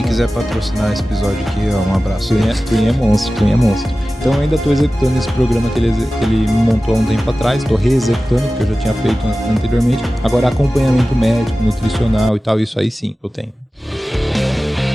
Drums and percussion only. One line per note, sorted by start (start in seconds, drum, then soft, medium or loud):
0.04 kick loud
0.04 closed hi-hat medium
0.04 shaker soft
0.16 shaker soft
0.28 open hi-hat loud
0.28 shaker medium
0.40 closed hi-hat soft
0.40 shaker soft
0.52 kick loud
0.52 clap loud
0.52 closed hi-hat medium
0.52 shaker soft
0.64 shaker soft
0.76 open hi-hat loud
0.76 shaker medium
0.87 closed hi-hat soft
0.87 shaker soft
0.99 kick loud
0.99 closed hi-hat medium
0.99 shaker soft
1.11 closed hi-hat soft
1.11 shaker soft
1.23 open hi-hat loud
1.23 shaker medium
1.35 closed hi-hat soft
1.35 shaker soft
1.47 kick loud
1.47 clap loud
1.47 closed hi-hat medium
1.47 shaker soft
1.59 shaker soft
1.71 open hi-hat loud
1.71 shaker medium
1.83 closed hi-hat soft
1.83 shaker soft
1.95 kick loud
1.95 closed hi-hat medium
1.95 shaker soft
2.07 shaker soft
2.18 open hi-hat loud
2.18 shaker medium
2.30 closed hi-hat medium
2.30 shaker soft
2.42 kick loud
2.42 clap loud
2.42 closed hi-hat medium
2.42 shaker soft
2.54 shaker soft
2.66 open hi-hat loud
2.66 shaker medium
2.78 closed hi-hat medium
2.78 shaker soft
2.90 kick loud
2.90 closed hi-hat medium
2.90 shaker soft
3.02 closed hi-hat soft
3.02 shaker soft
3.14 open hi-hat loud
3.14 shaker medium
3.26 closed hi-hat medium
3.26 shaker soft
3.37 kick loud
3.37 clap loud
3.37 closed hi-hat medium
3.37 shaker soft
3.50 shaker soft
3.61 open hi-hat loud
3.61 shaker medium
3.73 closed hi-hat soft
3.73 shaker soft
3.85 kick loud
3.85 closed hi-hat medium
3.85 shaker soft
3.97 shaker soft
4.09 open hi-hat loud
4.09 shaker medium
4.21 closed hi-hat medium
4.21 shaker soft
4.32 kick loud
4.32 clap loud
4.32 closed hi-hat medium
4.32 shaker soft
4.45 shaker soft
4.56 open hi-hat loud
4.56 shaker medium
4.68 closed hi-hat medium
4.68 shaker soft
4.80 kick loud
4.80 closed hi-hat medium
4.80 shaker soft
4.92 closed hi-hat soft
4.92 shaker soft
5.04 open hi-hat loud
5.04 shaker medium
5.16 closed hi-hat medium
5.16 shaker soft
5.28 kick loud
5.28 clap loud
5.28 closed hi-hat medium
5.28 shaker soft
5.40 shaker soft
5.52 open hi-hat loud
5.52 shaker medium
5.64 closed hi-hat medium
5.64 shaker soft
5.75 kick loud
5.75 closed hi-hat medium
5.75 shaker soft
5.88 shaker soft
5.99 open hi-hat loud
5.99 shaker medium
6.11 closed hi-hat medium
6.11 shaker soft
6.23 kick loud
6.23 clap loud
6.23 closed hi-hat medium
6.23 shaker soft
6.36 shaker soft
6.47 open hi-hat loud
6.47 shaker medium
6.59 closed hi-hat medium
6.59 shaker soft
6.71 kick loud
6.71 closed hi-hat medium
6.71 shaker soft
6.83 closed hi-hat soft
6.83 shaker soft
6.95 open hi-hat loud
6.95 shaker medium
7.07 closed hi-hat medium
7.07 shaker soft
7.18 kick loud
7.18 clap loud
7.18 closed hi-hat medium
7.18 shaker soft
7.31 shaker soft
7.42 open hi-hat loud
7.42 shaker medium
7.54 closed hi-hat medium
7.54 shaker soft
7.66 kick loud
7.66 closed hi-hat medium
7.66 shaker soft
7.78 shaker soft
7.90 open hi-hat loud
7.90 shaker medium
8.01 clap soft
8.01 closed hi-hat medium
8.01 shaker soft
8.13 kick loud
8.13 clap loud
8.13 closed hi-hat medium
8.13 shaker soft
8.25 closed hi-hat soft
8.25 shaker soft
8.37 open hi-hat loud
8.37 shaker medium
8.49 closed hi-hat medium
8.49 shaker soft
8.61 kick loud
8.61 closed hi-hat medium
8.61 shaker soft
8.73 closed hi-hat soft
8.73 shaker soft
8.85 open hi-hat loud
8.85 shaker medium
8.97 closed hi-hat medium
8.97 shaker soft
9.09 kick loud
9.09 clap loud
9.09 closed hi-hat medium
9.09 shaker soft
9.21 shaker soft
9.33 open hi-hat loud
9.33 shaker medium
9.45 closed hi-hat medium
9.45 shaker soft
9.56 kick loud
9.56 closed hi-hat medium
9.56 shaker soft
9.69 shaker soft
9.80 open hi-hat loud
9.80 shaker medium
9.92 closed hi-hat medium
9.92 shaker soft
10.04 kick loud
10.04 clap loud
10.04 closed hi-hat medium
10.04 shaker soft
10.16 shaker soft
10.28 open hi-hat loud
10.28 shaker medium
10.40 closed hi-hat medium
10.40 shaker soft
10.52 kick loud
10.52 closed hi-hat medium
10.52 shaker soft
10.64 closed hi-hat soft
10.64 shaker soft
10.76 open hi-hat loud
10.76 shaker medium
10.87 closed hi-hat medium
10.87 shaker soft
10.99 kick loud
10.99 clap loud
10.99 closed hi-hat medium
10.99 shaker soft
11.12 shaker soft
11.23 open hi-hat loud
11.23 shaker medium
11.35 closed hi-hat medium
11.35 shaker soft
11.47 kick loud
11.47 closed hi-hat medium
11.47 shaker soft
11.59 shaker soft
11.71 open hi-hat loud
11.71 shaker medium
11.83 closed hi-hat medium
11.83 shaker soft
11.94 kick loud
11.94 clap loud
11.94 closed hi-hat medium
11.94 shaker soft
12.07 shaker soft
12.18 open hi-hat loud
12.18 shaker medium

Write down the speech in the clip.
Twin quiser patrocinar esse episódio aqui, ó, um abraço Twin aí. É, Twin é monstro, Twin é monstro. Então eu ainda tô executando esse programa que ele, que ele me montou há um tempo atrás, tô reexecutando, porque eu já tinha feito anteriormente. Agora acompanhamento médico, nutricional e tal, isso aí sim, eu tenho.